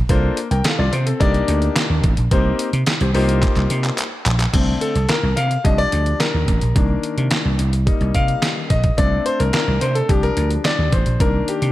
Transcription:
0.09 C2 A#3 D4 F4 A4 C5, kick, closed hi-hat
0.37 closed hi-hat
0.51 C2 A#4 G5, closed hi-hat
0.64 A4 F5, snare, clap, closed hi-hat
0.79 C2 F4 D5
0.92 C3 C5, closed hi-hat
1.06 C4 A4, closed hi-hat
1.20 C2 A#3 D4 D#4 G4 D5, kick, closed hi-hat
1.34 closed hi-hat
1.48 D2, closed hi-hat
1.62 closed hi-hat
1.76 snare, clap, closed hi-hat
1.90 D#2
2.04 A1, kick, closed hi-hat
2.17 A#1, closed hi-hat
2.31 C2 A#3 C4 D#4 G4 C5, kick, closed hi-hat
2.59 closed hi-hat
2.73 C3, closed hi-hat
2.86 snare, clap, closed hi-hat
3.01 C2 G4 C5, closed hi-hat
3.14 C2 A#3 D#4 F4 G4 C5, open hi-hat
3.29 closed hi-hat
3.43 kick, clap, closed hi-hat
3.56 C2, clap, closed hi-hat
3.70 C3, closed hi-hat
3.84 clap, closed hi-hat
3.98 clap, closed hi-hat
4.26 A#1, clap, closed hi-hat
4.39 clap, closed hi-hat
4.53 C2 D3 A3 C4, kick, closed hi-hat, crash
4.81 A4, closed hi-hat
4.95 C2, closed hi-hat
5.09 A#4, snare, clap, closed hi-hat
5.23 C2
5.37 C3 F5, closed hi-hat
5.51 closed hi-hat
5.64 C2 F3 G3 D4 D#5, kick, closed hi-hat
5.78 D5, closed hi-hat
5.92 D2, closed hi-hat
6.06 closed hi-hat
6.20 A#4, snare, clap, closed hi-hat
6.34 D#2
6.48 A1, kick, closed hi-hat
6.61 A#1, closed hi-hat
6.75 C2 D#3 A#3 D4, kick, closed hi-hat
7.03 closed hi-hat
7.18 C3, closed hi-hat
7.31 snare, clap, closed hi-hat
7.45 C2
7.59 C2, closed hi-hat
7.73 closed hi-hat
7.86 G3 A#3 D#4, kick, closed hi-hat
8.01 C2, closed hi-hat
8.14 C3 F5, kick, closed hi-hat
8.28 closed hi-hat
8.42 snare, clap, closed hi-hat
8.70 A#1 D#5, kick, closed hi-hat
8.84 kick, closed hi-hat
8.97 C2 A3 C4 D4 D5, kick, closed hi-hat
9.26 C5, closed hi-hat
9.40 C2 A#4, closed hi-hat
9.53 A#4, snare, clap, closed hi-hat
9.68 C2
9.81 C3 C5, closed hi-hat
9.95 A4, closed hi-hat
10.08 C2 F3 G3 D4 G4, kick, closed hi-hat
10.23 A#4, closed hi-hat
10.37 D2, closed hi-hat
10.51 closed hi-hat
10.65 D5, snare, clap, closed hi-hat
10.79 D#2
10.92 A1 C5, kick, closed hi-hat
11.06 A#1, closed hi-hat
11.20 C2 D#3 A#3 D4 A#4, kick, closed hi-hat
11.48 G4, closed hi-hat
11.62 C3, closed hi-hat

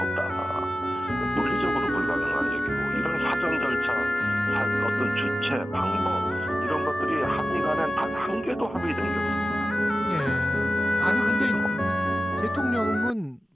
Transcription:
Already playing: F#2 C#4 F#4 B4
0.04 C#4 F#4
0.29 C#4 F#4 A4
0.57 C#4 F#4
0.82 C#4 F#4
1.08 B1 G#4
1.35 B3 D4 G#4
1.62 B3 D4 G#4
1.88 B3 D4 F#4 G#4
2.15 B3 D4 G#4
2.41 B3 D4 G#4
2.67 C#2 F4
2.93 B3 C#4 G#4
3.19 B3 C#4 G#4
3.45 B3 C#4 G#4
3.70 B3 C#4 G#4
3.95 B3 C#4 G#4
4.20 G#2
4.46 B3 C#4 G#4
4.72 B3 C#4 G#4
4.97 B3 C#4 G#4
5.22 B3 C#4 G#4
5.48 B3 C#4 G#4
5.73 F#2 A4
5.98 A3 C#4 F#4
6.23 A3 C#4 F#4
6.31 B4
6.48 A3 C#4 F#4 D5
6.68 C#5
6.74 A3 C#4 F#4
6.85 D5
6.99 A3 C#4 F#4
7.24 C#2 C#5
7.50 A3 C#4 F#4
7.73 A3 C#4 F#4
8.00 A3 C#4 F#4
8.25 A3 C#4 F#4
8.50 A3 C#4 F#4
8.74 F2 G#4
9.01 G#3 C#4 G#4
9.25 G#3 C#4 G#4
9.51 G#3 C#4 G#4
9.71 B4
9.78 G#3 C#4 G#4
9.90 A4
10.02 G#3 C#4 G#4
10.20 C#5
10.26 F2 B4
10.54 G#3 C#4 G#4
10.78 G#3 C#4 G#4
11.03 G#3 C#4 G#4
11.28 G#3 C#4 G#4
11.53 G#3 C#4 G#4
11.79 F#2 C#5
12.05 A3 C#4 F#4
12.32 A3 C#4 F#4
12.38 D5
12.56 A3 C#4 F#4 F#5
12.76 E5
12.81 A3 C#4 F#4
12.94 F#5

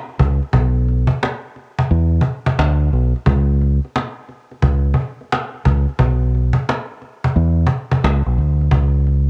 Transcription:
0.08 cajon slap
0.19 C#2, cajon bass
0.43 cajon slap
0.53 B1, cajon bass
0.88 cajon slap
1.07 cajon bass
1.23 cajon slap
1.56 cajon slap
1.79 cajon bass
1.91 E2, cajon slap
2.21 cajon bass, cajon slap
2.46 cajon bass
2.59 D2, cajon slap
2.80 cajon slap
2.93 B1, cajon slap
3.16 cajon slap
3.26 C#2, cajon bass
3.61 cajon slap
3.85 cajon slap
3.96 cajon slap
4.29 cajon slap
4.51 cajon slap
4.62 C#2, cajon bass
4.94 cajon bass
5.21 cajon slap
5.32 cajon slap
5.54 cajon slap
5.65 C#2, cajon bass
5.89 cajon slap
5.99 B1, cajon bass
6.23 cajon slap
6.35 cajon slap
6.53 cajon bass
6.69 cajon slap
6.91 cajon slap
7.02 cajon slap
7.24 cajon bass
7.36 E2, cajon slap
7.67 cajon bass
7.71 cajon slap
7.92 cajon bass
8.04 C#2, cajon slap
8.26 B1, cajon slap
8.38 D2, cajon slap
8.61 cajon slap
8.71 C#2, cajon bass
9.07 cajon slap

